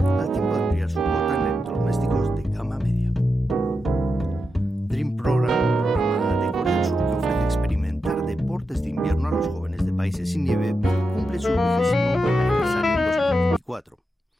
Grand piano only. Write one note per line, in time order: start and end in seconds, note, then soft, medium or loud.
2.10 2.30 D#3 medium
2.10 2.30 G3 medium
2.10 2.30 A#3 medium
2.10 2.31 C#4 medium
2.10 2.31 G4 medium
3.50 3.70 D#3 medium
3.50 3.70 G#3 soft
3.50 3.70 A#3 soft
3.50 3.70 B3 medium
3.50 3.71 F#4 medium
3.85 4.38 D3 medium
3.85 4.38 G3 medium
3.85 4.38 A#3 medium
3.85 4.38 C4 medium
3.85 4.38 E4 medium
5.25 5.78 D#3 medium
5.25 5.78 F#3 soft
5.25 5.78 A#3 medium
5.25 5.78 B3 medium
5.25 5.78 F#4 medium
6.65 7.18 D#3 medium
6.65 7.18 F3 medium
6.65 7.18 G#3 medium
6.65 7.18 C4 medium
6.65 7.18 F4 medium
8.05 8.25 D#3 medium
8.05 8.25 G3 medium
8.05 8.25 A#3 medium
8.05 8.25 D4 soft
8.05 8.25 G4 medium
8.97 9.08 D#3 medium
8.97 9.08 G3 soft
8.97 9.08 A#3 medium
8.97 9.08 D4 medium
8.97 9.08 G4 medium
9.31 9.42 E3 medium
9.31 9.43 G3 medium
9.31 9.43 B3 medium
9.31 9.43 D4 medium
9.31 9.43 G4 medium
10.48 10.69 F3 soft
10.48 10.69 G#3 soft
10.48 10.69 B3 soft
10.48 10.69 C#4 soft
10.48 10.69 G#4 soft
10.83 11.81 F#3 soft
10.83 11.81 A#3 soft
10.83 11.81 C#4 soft
10.83 11.81 F4 soft
10.83 11.81 A#4 medium
12.22 12.76 F#3 soft
12.22 12.76 B3 soft
12.22 12.76 C#4 soft
12.22 12.76 D#4 soft
12.22 12.76 A4 medium
13.50 13.57 E3 medium
13.50 13.57 G#3 medium
13.50 13.57 B3 soft
13.50 13.57 D#4 medium
13.50 13.57 F#4 medium